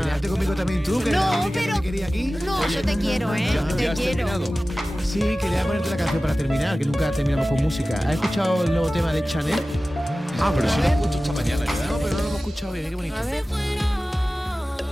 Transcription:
<<
  \new Staff \with { instrumentName = "Grand piano" } { \time 4/4 \key d \minor \tempo 4 = 139 r1 | r1 | r1 | cis''8 a'8 cis''2 e''8 r8 |
cis''8 d''8 e''2~ e''8 cis''8 | d''8 a'8 d''2 f''8 r8 | d''8 e''8 f''2~ f''8 d''8 | d''8 r2. r8 | }
  \new Staff \with { instrumentName = "Tine electric piano" } { \clef bass \time 4/4 \key d \minor d8 d8 d'8 d''8 d8 d8 d'8 d8 | f8 f8 d'8 f'8 f8 f8 d'8 f8 | f8 f8 d'8 f'8 f8 f8 d'8 f8 | a,8 a,8 a8 cis'8 a,8 a,8 a8 a,8 |
a,8 a,8 a8 cis'8 a,8 a,8 a8 a,8 | d8 d8 d'8 d''8 d8 d8 d'8 d8 | d8 d8 d'8 d''8 d8 d8 d'8 d8 | <d f a d'>8 r2. r8 | }
  \new Staff \with { instrumentName = "808-style bass" } { \clef bass \time 4/4 \key d \minor bes,,8. bes,,8. bes,,8 bes,16 bes,,16 bes,4. | g,,8. g,,4.~ g,,16 g,,8. bes,8. | g,,4. g,8. d,16 g,,4. | a,,8 e,16 e,4~ e,16 cis,8 a,,8. a,8. |
a,,8. a,,8. a,,8 a,16 a,,16 a,4. | d,8. d,4.~ d,16 d,8. f8. | d,4. d8. a,16 d,4. | d,4 r2. | }
  \new DrumStaff \with { instrumentName = "Drums" } \drummode { \time 4/4 <hh bd>8 hh16 bd16 r8 <hh bd>8 hh32 hh32 hh32 hh32 <hh bd>16 hh16 hc8 hh8 | <hh bd>8 hh16 bd16 r8 hh8 <hc hh>8 bd16 hh16 r16 hh8 hh16 | <hh bd>8 hh8 r8 <hh bd>8 hh16 hh16 <hh bd>16 hh16 hc8 hho8 | <hh bd>8 hh16 bd16 r8 hh8 <hc hh>8 bd16 hh16 r16 hh8 hh16 |
<hh bd>8 hh16 bd16 r8 <hh bd>8 hh32 hh32 hh32 hh32 <hh bd>16 hh16 hc8 hh8 | <hh bd>8 hh16 bd16 r8 hh8 <hc hh>8 bd16 hh16 r16 hh8 hh16 | <hh bd>8 hh8 r8 <hh bd>8 hh16 hh16 <hh bd>16 hh16 hc8 <hho ss>8 | <cymc bd sn>4 r4 r4 r4 | }
>>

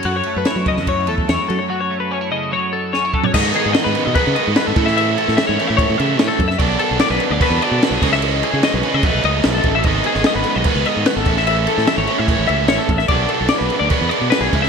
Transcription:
<<
  \new Staff \with { instrumentName = "Clean electric guitar" } { \time 4/4 \key b \mixolydian \tempo 4 = 147 fis'16 cis''8 b'16 cis''8 dis''8 cis''8 a'8 cis''8 a'16 cis''16 | fis'16 cis''8 b'16 cis''8 dis''8 cis''8 a'8 cis''8 a'16 cis''16 | dis''8 gis'8 dis''16 b'8 dis''16 b'8 dis''8 b'16 a'8 e''16 | e''8 a'8 e''16 cis''8 e''16 cis''8 e''8 cis''16 a'8 e''16 |
d''8 a'8 d''16 b'8 d''16 b'8 d''8 b'16 gis'8 e''16 | dis''8 gis'8 dis''16 b'8 dis''16 b'8 dis''8 b'16 a'8 e''16 | dis''8 gis'8 dis''16 b'8 dis''16 b'8 dis''8 b'16 a'8 e''16 | e''8 a'8 e''16 cis''8 e''16 cis''8 e''8 cis''16 a'8 e''16 |
d''8 a'8 d''16 b'8 d''16 b'8 d''8 b'16 gis'8 e''16 | }
  \new Staff \with { instrumentName = "Overdriven electric guitar" } { \clef bass \time 4/4 \key b \mixolydian r1 | r1 | <gis, dis gis b dis'>2 <gis, dis gis b dis'>4. <a, e a cis' e'>8~ | <a, e a cis' e'>4. <a, e a cis' e'>2 r8 |
<b, fis b d'>2 <b, fis b d'>4. <cis e gis cis'>8~ | <cis e gis cis'>4. <cis e gis cis'>8 <b, fis a dis'>2 | <gis, dis gis b dis'>2 <gis, dis gis b dis'>4. <a, e a cis' e'>8~ | <a, e a cis' e'>4. <a, e a cis' e'>2 r8 |
<b, fis b d'>2 <b, fis b d'>4. <cis gis cis' e'>8 | }
  \new Staff \with { instrumentName = "Clean electric guitar" } { \clef bass \time 4/4 \key b \mixolydian << { r8 a8 e'4. a8 e'8 r8 | r8 a8 cis'16 e'4.~ e'16 cis'16 e'16 r8 | r1 | r1 |
r1 | r1 | r1 | r1 |
r1 | } \\ { <fis, fis>4. cis8 fis4. fis,8 | fis4. cis8 fis4. fis,8 | r1 | r1 |
r1 | r1 | r1 | r1 |
r1 | } >> }
  \new Staff \with { instrumentName = "Fingered electric bass" } { \clef bass \time 4/4 \key b \mixolydian fis,8 r16 fis,16 r16 fis8 fis,8. e,8 e,16 r16 fis16 r16 | r1 | gis,8 r16 gis,16 r16 gis,16 r16 b,16 r16 cis16 r16 gis,16 r16 gis,16 a,8~ | a,8. a,16 r16 gis,16 r16 a,8 a,16 cis8 a,16 r16 fis,8 |
b,,8 r16 b,,16 r16 b,,16 r16 d,16 r16 e,16 r16 b,16 r16 b,,16 cis,8~ | cis,8. cis16 r16 b,,16 r16 cis16 b,,16 b,,16 cis,8 b,,8 a,,8 | gis,,8 r16 gis,,16 r16 gis,,16 r16 b,,16 r16 cis,16 r16 gis,16 r16 gis,,16 a,,8~ | a,,8. a,16 r16 gis,,16 r16 a,8 a,,16 cis,8 a,,16 r16 a,,8 |
b,,8 r16 b,,16 r16 b,,16 r16 d,16 r16 e,16 r16 b,16 r16 b,,16 cis,8 | }
  \new DrumStaff \with { instrumentName = "Drums" } \drummode { \time 4/4 cymr8 cymr8 <cymr sn>8 <bd cymr>16 sn16 <bd cymr>8 cymr16 bd16 <cymr sn>8 cymr8 | r4 r4 r4 sn8 bd16 tomfh16 | <cymc bd>8 cymc8 <cymc sn>8 cymc8 <cymc bd>8 cymc8 <cymc sn>8 <cymc bd>16 sn16 | cymc8 cymc16 sn16 <cymc sn>8 cymc8 <cymc bd>8 cymc8 <cymc sn>8 <cymc bd>16 sn16 |
<cymc bd>8 cymc8 <cymc sn>8 cymc8 <cymc bd>8 cymc8 <cymc sn>8 <cymc bd>16 sn16 | cymc8 cymc8 <cymc sn>8 cymc8 <cymc bd>8 cymc8 <cymc sn>8 <cymc bd>8 | <cymc bd>8 cymc16 sn16 <cymc sn>8 cymc8 <cymc bd>8 cymc8 <cymc sn>8 <cymc bd>16 sn16 | cymc8 cymc16 sn16 <cymc sn>8 cymc8 <cymc bd>8 cymc8 <cymc sn>8 <cymc bd>16 sn16 |
<cymc bd>8 cymc8 <cymc sn>8 cymc8 <cymc bd>8 cymc8 <cymc sn>8 <cymc bd>16 sn16 | }
>>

